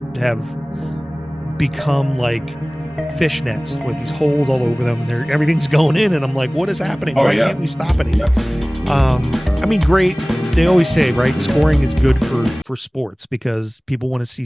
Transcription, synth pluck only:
1.79 2.26 D#5 medium
2.98 3.05 D#5 medium
3.09 3.18 D#5 medium
3.81 4.29 F5 medium
9.46 9.94 D#5 medium
10.67 10.73 D#5 medium
10.77 10.86 D#5 medium
11.49 11.97 C#5 medium

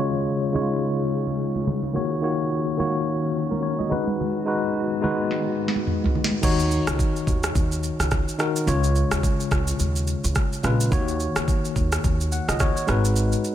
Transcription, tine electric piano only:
0.00 0.53 C#3 medium
0.00 0.54 G#3 medium
0.00 0.61 F4 medium
0.00 0.56 C#5 medium
0.53 1.57 C#3 medium
0.53 1.58 G#3 medium
0.53 0.62 D#4 medium
0.53 1.59 C#5 medium
0.61 1.61 F4 medium
1.93 2.20 D#3 medium
1.93 2.20 A#3 medium
1.93 2.21 F#4 medium
1.93 2.21 C#5 medium
2.22 2.74 D#3 medium
2.22 2.74 A#3 medium
2.22 2.75 F#4 medium
2.22 2.75 C#5 medium
2.77 3.82 D#3 medium
2.77 3.82 A#3 medium
2.77 3.82 F#4 medium
2.77 3.35 C#5 medium
3.51 3.62 A#4 medium
3.63 3.78 C#5 medium
3.79 4.06 D#5 medium
3.89 4.42 G#3 medium
3.89 4.42 D#4 medium
3.89 4.43 F#4 medium
3.89 4.43 B4 loud
4.45 4.98 G#3 medium
4.45 4.98 D#4 medium
4.45 4.99 F#4 medium
4.45 4.99 B4 medium
5.01 6.06 G#3 medium
5.01 6.06 D#4 medium
5.01 6.07 F#4 medium
5.01 6.07 B4 medium
6.42 7.46 D#3 medium
6.42 7.46 D#4 medium
6.42 7.47 F#4 medium
6.42 7.47 C#5 loud
8.38 8.65 D#3 medium
8.38 8.65 D#4 medium
8.38 8.65 F#4 medium
8.38 8.66 A#4 loud
8.66 9.70 C#3 medium
8.66 9.71 G#3 medium
8.66 9.71 F4 medium
8.66 9.72 C#5 medium
10.63 10.89 C#3 medium
10.63 10.89 G#3 medium
10.63 10.90 F4 medium
10.63 10.90 B4 medium
10.91 11.95 D#3 medium
10.91 11.95 A#3 medium
10.91 11.96 F#4 medium
10.91 11.96 C#5 loud
12.32 12.48 F#5 medium
12.48 12.59 D#5 medium
12.60 12.75 C#5 medium
12.76 13.03 C#5 medium
12.87 13.54 G#3 medium
12.87 13.54 D#4 medium
12.87 13.54 F#4 medium
12.87 13.54 B4 loud

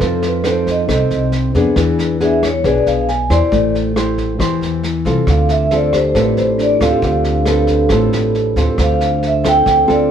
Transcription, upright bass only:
0.01 0.85 F2 loud
0.89 1.09 C2 medium
1.11 1.52 C2 medium
1.55 1.65 F2 medium
1.76 2.60 E2 loud
2.64 2.85 B1 medium
2.87 3.27 B1 medium
3.30 3.40 E2 medium
3.52 4.36 A1 loud
4.40 4.60 E2 medium
4.61 5.02 E2 medium
5.05 5.16 C2 medium
5.27 6.11 D2 loud
6.15 6.36 A1 medium
6.37 6.78 A1 medium
6.80 6.91 D2 medium
7.02 7.87 D2 loud
7.90 8.11 A1 medium
8.14 8.54 A1 medium
8.56 8.67 D2 medium
8.78 9.62 D2 loud
9.66 9.87 D2 medium
9.89 10.11 D2 medium

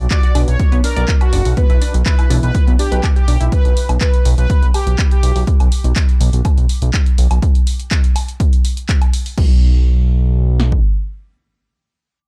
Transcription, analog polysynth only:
0.11 0.39 D5 loud
0.48 0.76 C#5 loud
0.84 1.12 A#4 loud
1.21 1.49 F#4 medium
1.57 1.95 B4 loud
2.06 2.34 B4 loud
2.43 2.71 B4 loud
2.79 3.08 G4 loud
3.16 3.44 G4 medium
3.52 3.90 B4 loud
4.01 4.29 B4 loud
4.38 4.66 B4 loud
4.74 5.03 G4 loud
5.11 5.40 G4 loud

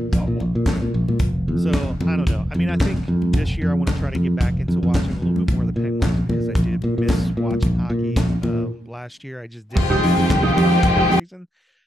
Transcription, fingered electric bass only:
0.13 0.23 A#1 medium
0.27 0.36 A#2 medium
0.41 0.51 A#1 medium
0.55 0.64 A#2 medium
0.66 0.77 A#1 medium
0.82 0.90 A#2 medium
0.94 1.04 A#1 medium
1.09 1.17 A#2 medium
1.20 1.50 F1 medium
1.48 1.75 F2 medium
1.74 1.93 F1 medium
2.01 2.20 F2 medium
2.27 2.47 F1 medium
2.55 2.65 F2 medium
2.69 2.78 F2 medium
2.80 3.00 F1 medium
3.08 3.36 F2 medium
3.34 3.54 F1 loud
3.62 3.81 F2 loud
3.88 4.07 F1 loud
4.15 4.34 F2 medium
4.41 4.60 F1 medium
4.68 4.78 F2 medium
4.83 4.92 F2 medium
4.95 5.14 F1 medium
5.22 5.41 F2 medium
5.49 5.68 A#1 medium
5.76 6.04 A#2 medium
6.02 6.21 A#1 medium
6.29 6.48 A#2 medium
6.56 6.75 A#1 medium
6.84 6.93 A#2 medium
6.98 7.11 A#2 medium
7.10 7.29 A#1 loud
7.37 7.56 A#2 loud
7.63 7.82 A#1 loud
7.90 8.09 A#2 loud
8.17 8.36 A#1 loud
8.44 8.63 A#2 medium
9.77 9.96 F1 loud
10.04 10.14 F2 loud
10.18 10.27 F2 loud
10.31 10.50 C2 loud
10.57 10.76 F2 loud
10.84 11.03 F1 loud
11.11 11.20 F2 loud

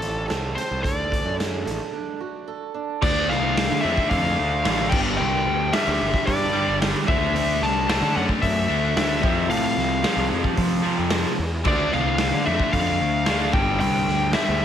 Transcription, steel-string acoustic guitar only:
0.00 0.83 G3 medium
0.00 0.54 C4 medium
0.00 0.83 F4 medium
0.28 2.47 A4 medium
0.56 0.83 C4 medium
0.83 2.20 D3 medium
1.11 1.64 A3 medium
1.38 1.92 D4 medium
1.65 3.02 A3 medium
1.93 2.73 D4 medium
2.20 3.02 F#4 medium
2.48 3.02 A4 medium
2.74 3.02 D4 medium

